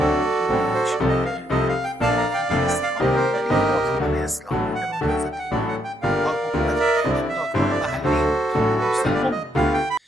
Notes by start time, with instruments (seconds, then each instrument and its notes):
0.00 double bass D2, grand piano D2 D3 F#3 C4 D4 A4, bandoneon C4 D4 F#4 A4 D5
0.49 double bass A1, grand piano A1 A2 F#3 C4 D4 A4, bandoneon C4 D4 F#4
0.74 bandoneon C5
0.91 bandoneon D5
0.99 double bass C2, grand piano C2 C3 F3 C4 D#4 A4, bandoneon A3 D#4 F4
1.09 bandoneon D#5
1.26 bandoneon F5
1.50 double bass C2, grand piano C2 C3 F3 C4 D#4 A4, bandoneon A3 D#4 F4 D#5
1.68 bandoneon F5
1.84 bandoneon G5
2.00 double bass A#1, grand piano A#1 A#2 F3 A#3 D4 A4, bandoneon A#3 D4 A4 D5 F5 A5
2.18 bandoneon A#5
2.34 bandoneon G5
2.49 double bass F1, grand piano F1 F2 F3 A#3 D4 A4, bandoneon A#3 D4 A4 F5
2.67 bandoneon G5
2.83 bandoneon F5
2.96 grand piano C2 D#3, bandoneon D#5 F5
3.00 double bass C2, grand piano C3 A#3 C4 G4, bandoneon C4 D#4 G4 A#4
3.16 bandoneon C5
3.33 bandoneon D5
3.49 grand piano G1 G2 D#3 A#3 C4 G4, double bass G1, bandoneon C4 D#4 G4 A#4 D#5
3.76 double bass C2
3.82 grand piano B1
3.88 grand piano C2
3.94 grand piano C#2
4.00 grand piano D2 D3 F#3 A3 F#4, double bass D2, bandoneon D4 F#4 A4
4.51 grand piano A1 A2 D3 F#3 A3 F#4, double bass A1, bandoneon D4 F#4 A4
4.75 bandoneon F#5
4.92 bandoneon A5
5.01 grand piano D2 D3 F#3 A3 F#4, double bass D2, bandoneon D4 F#4 A4
5.08 bandoneon G5
5.25 bandoneon F#5
5.32 bandoneon G5
5.39 bandoneon F#5
5.51 grand piano A1 A2 D3 F#3 A3 F#4, double bass A1, bandoneon D4 F#4 A4 D5
5.68 bandoneon F#5
5.84 bandoneon G5
6.02 grand piano G1 G2 D3 G3 A#3 F4, double bass G1, bandoneon F4 G4 A#4 D5 F5
6.54 double bass D2, grand piano D2 D3 G3 A#3 F4, bandoneon F4 G4 A#4
6.80 bandoneon E5
6.96 bandoneon D#5
7.04 double bass C2, grand piano C2 C3 D3 G3 C4 E4, bandoneon D4 E4 C5
7.13 bandoneon D5
7.29 bandoneon E5
7.54 grand piano G1 G2 D3 G3 C4 E4, double bass G1, bandoneon D4 E4 C5
7.71 bandoneon D5
7.79 double bass C2
7.86 grand piano B1, bandoneon E5
7.92 grand piano C2
7.98 grand piano C#2
8.04 grand piano D2 D3 F#3 A3 F#4, double bass D2, bandoneon D4 F#4 A4 C5
8.54 grand piano A1 A2 D3 F#3 A3 F#4, double bass A1, bandoneon D4 F#4 A4
8.81 bandoneon B4
8.97 bandoneon C5
9.05 double bass G1, grand piano G1 G2 D3 G3 B3 F4, bandoneon B3 F4 G4
9.15 bandoneon D5
9.31 bandoneon D#5
9.55 double bass D2, grand piano D2 D3 G3 B3 F4, bandoneon B3 F4 G4 F5
9.74 bandoneon G5
9.90 bandoneon B5